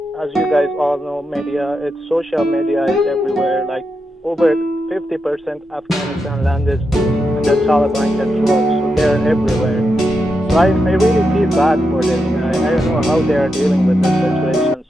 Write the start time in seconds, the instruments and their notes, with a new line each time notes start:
Already playing: nylon-string guitar G#4
0.35 nylon-string guitar F#4
1.35 nylon-string guitar D4
2.38 nylon-string guitar E4
2.87 nylon-string guitar G#4
3.28 nylon-string guitar G#4
3.36 nylon-string guitar F#4
4.38 nylon-string guitar E4
5.90 snare
6.15 high tom
6.41 mid tom
6.66 floor tom
6.92 cello section D2, steel-string acoustic guitar D3 F#3 A3 D4 F#4, grand piano D3, nylon-string guitar A4, kick, closed hi-hat
7.18 grand piano A3
7.44 grand piano D3, steel-string acoustic guitar A3 D4 F#4, nylon-string guitar G#4, closed hi-hat
7.69 cello section D2, grand piano A3
7.95 cello section D2, steel-string acoustic guitar D3 F#3 A3 D4 F#4, grand piano D3, closed hi-hat
8.22 grand piano A3
8.45 grand piano D3, steel-string acoustic guitar A3 D4 F#4, nylon-string guitar F#4, closed hi-hat
8.72 grand piano A3
8.96 grand piano D3, steel-string acoustic guitar F#3 A3 D4 F#4, kick, closed hi-hat
9.22 grand piano A3
9.47 cello section A2, grand piano D3, kick, closed hi-hat
9.52 nylon-string guitar D4
9.74 grand piano A3
9.97 cello section F#2, grand piano D3, steel-string acoustic guitar D3 F#3 A3 D4 F#4, closed hi-hat
10.24 grand piano A3
10.49 cello section D#2, grand piano F#3, steel-string acoustic guitar B3 D#4 F#4, nylon-string guitar D#4, kick, closed hi-hat
10.74 grand piano B3
10.99 grand piano B2, steel-string acoustic guitar D#3 F#3 B3 D#4 F#4, nylon-string guitar F#4, closed hi-hat
11.26 grand piano B3
11.49 steel-string acoustic guitar B3 F#4, nylon-string guitar E4, closed hi-hat
11.75 cello section D#2, grand piano B3
12.01 cello section D#2, steel-string acoustic guitar F#3 B3 F#4, closed hi-hat
12.27 grand piano B3
12.51 grand piano D#3, steel-string acoustic guitar B3 D#4 F#4, nylon-string guitar D#4, closed hi-hat
12.77 grand piano B3, kick
13.01 grand piano D#3, steel-string acoustic guitar F#3 B3 D#4 F#4, closed hi-hat
13.29 grand piano B3
13.53 cello section F#2, grand piano D#3, closed hi-hat
13.78 grand piano B3
14.03 steel-string acoustic guitar D#3 F#3 B3 D#4 F#4, grand piano D#3 F#5, closed hi-hat
14.30 grand piano B3 E5
14.53 cello section C#3, grand piano D#3 D#5, steel-string acoustic guitar B3 D#4 F#4, closed hi-hat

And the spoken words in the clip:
as you guys all know, media, it's social media is everywhere. Like over 50% Afghanistan land is under Taliban control, so they're everywhere. So I, I really feel bad for this guy. I don't know how they are dealing with this situation.